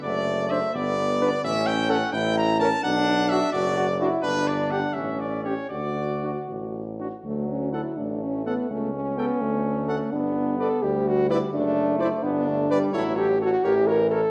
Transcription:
X:1
M:6/8
L:1/16
Q:3/8=85
K:D
V:1 name="Trumpet"
d4 e2 d6 | e2 g2 f2 g2 _b2 a2 | f4 e2 d4 z2 | B2 d2 f2 e2 d2 c2 |
d6 z6 | z4 f z4 z f z | z4 g z4 z f z | z4 d z4 z d z |
z4 d z4 z d z | c2 c2 c2 c2 c2 c2 |]
V:2 name="Flugelhorn"
z4 =c z4 z B z | z4 A z4 z _B z | z4 F z4 z F z | z4 G z4 z G z |
z4 F z4 z F z | z4 A z4 z A z | z4 A z4 z A z | z4 B z4 z B z |
z4 =c z4 z B z | A2 A2 A2 _B2 B2 B2 |]
V:3 name="French horn"
z4 D z4 z D z | z4 C z4 z C z | z4 D z4 z D z | z4 D z4 z C z |
z4 D z4 z D z | A,2 C2 E2 D2 C2 B,2 | A,2 C2 B,2 A,6 | D4 A2 G2 F2 E2 |
D4 E2 D6 | E2 G2 F2 G2 _B2 A2 |]
V:4 name="Trombone"
A,6 B,6 | C6 E4 z2 | D6 F2 F2 E2 | D6 C6 |
F8- F z3 | F,6 A,6 | C12 | B,6 G,6 |
A,6 B,2 A,2 G,2 | F,4 z2 E,6 |]
V:5 name="Tuba" clef=bass
F,,,6 G,,,6 | A,,,6 A,,,6 | B,,,6 F,,,6 | G,,,6 A,,,6 |
D,,6 A,,,6 | D,,6 A,,,6 | C,,6 D,,6 | G,,,6 D,,6 |
F,,,6 G,,,6 | A,,,6 A,,,6 |]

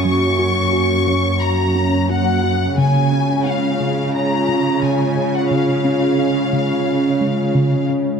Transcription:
X:1
M:4/4
L:1/16
Q:1/4=88
K:Db
V:1 name="Violin section"
d'8 b4 g4 | a4 f4 b4 a3 g | f12- f2 z2 |]
V:2 name="Analog synth pad"
[B,DGd]16 | [A,DFd]16- | [A,DFd]16 |]
V:3 name="Synth arpeggio sound" clef=bass
G,2 G2 G2 G,2 z2 D2 G,2 G2 | D,2 D2 D2 D,2 z2 A,2 D,2 D2 | D,2 D2 D2 D,2 z2 A,2 D,2 D2 |]
V:4 name="Cello section" clef=bass
G,,16 | D,16- | D,12- D,2 z2 |]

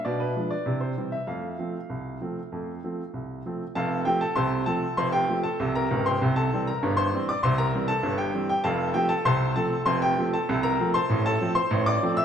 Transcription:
X:1
M:2/4
L:1/16
Q:1/4=98
K:F
V:1 name="Grand piano"
d =B2 d2 c2 e | f8- | f6 z2 | [Afa]2 [Gg] [Aa] [cac']2 [Aa]2 |
[cc'] [Gg]2 [Aa]2 [Bb]2 [cgc']- | [cgc'] [Aa]2 [Bb]2 [cc']2 [dd'] | [cc'] [Bb]2 [Aa]2 [Gg]2 [Gg] | [Afa]2 [Gg] [Aa] [cac']2 [Aa]2 |
[cc'] [Gg]2 [Aa]2 [Bb]2 [cac']- | [cac'] [Aa]2 [cc']2 [dd']2 [ee'] |]
V:2 name="Grand piano" clef=bass
[=B,,D]2 [F,^G,D]2 [C,E]2 [E,=G,C]2 | [F,,A,]2 [F,A,C]2 C,,2 [F,A,C]2 | [F,,A,]2 [F,A,C]2 C,,2 [F,A,C]2 | [F,,,F,,]2 [F,A,C]2 [C,,C,]2 [F,A,C]2 |
[F,,,F,,]2 [F,A,C]2 [C,,C,]2 [_D,,,_D,,]2 | [C,,C,]2 [E,G,C]2 [G,,,G,,]2 [E,G,C]2 | [C,,C,]2 [E,G,C]2 [G,,,G,,]2 [E,G,C]2 | [F,,,F,,]2 [F,A,C]2 [C,,C,]2 [F,A,C]2 |
[F,,,F,,]2 [F,A,C]2 [C,,C,]2 [F,A,C]2 | [A,,,A,,]2 [F,A,C]2 [A,,,A,,]2 [F,A,C]2 |]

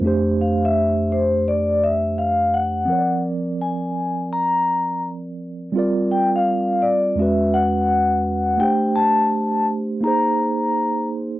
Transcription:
X:1
M:4/4
L:1/16
Q:"Swing 16ths" 1/4=84
K:Fmix
V:1 name="Vibraphone"
z2 f =e3 c2 d2 e2 f2 ^f2- | ^f2 z2 _a4 b4 z4 | z2 g f3 d2 =e2 ^f6 | g2 a4 z2 b6 z2 |]
V:2 name="Tine electric piano"
[F,,A,DGc]16 | [F,CB^cd]16 | [G,CFBd]8 [=E,,^G,^C^F=B]8 | [A,DGc]8 [B,E_Ac]8 |]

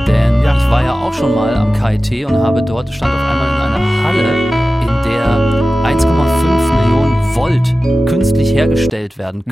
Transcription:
X:1
M:4/4
L:1/16
Q:"Swing 16ths" 1/4=81
K:C#phr
V:1 name="Vibraphone"
z6 [B,DAc]2 z4 [B,DAe]2 z2 | z6 [B,EGc]2 z4 [B,EGc]4 | [B,EGe]6 z4 [B,DEGc]4 [B,EGB]2 |]
V:2 name="Tenor saxophone"
D2 C2 E2 D4 z6 | C4 F4 E2 C4 E2- | E12 z4 |]
V:3 name="Upright bass" clef=bass
B,,,4 F,,,4 G,,,3 z F,,,4 | C,,4 G,,,4 B,,,3 z G,,,4 | C,,4 G,,,4 B,,,3 z G,,,4 |]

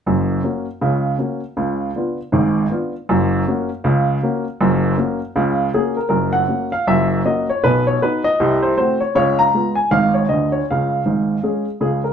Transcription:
X:1
M:4/4
L:1/8
Q:"Swing" 1/4=158
K:F#
V:1 name="Upright piano"
z8 | z8 | z8 | z6 G A |
A f2 e =e2 d c | B c B d2 =c c ^c | c a2 g e c d c | e6 G A |]
V:2 name="Upright piano"
[F,,,F,,]2 [A,CF]2 [C,,C,]2 [A,CF]2 | [C,,C,]2 [B,=DE]2 [G,,,G,,]2 [B,DE]2 | [F,,,F,,]2 [A,CF]2 [C,,C,]2 [A,CF]2 | [F,,,F,,]2 [A,CF]2 [C,,C,]2 [A,CF]2 |
[F,,,F,,]2 [A,CF]2 [F,,,F,,]2 [A,CF]2 | [B,,,B,,]2 [B,DF]2 [=C,,=C,]2 [=A,=C_G]2 | [C,,C,]2 [G,B,E]2 [G,,,G,,]2 [=D,,=D,]2 | [C,,C,]2 [G,,,G,,]2 [G,CG]2 [C,,C,]2 |]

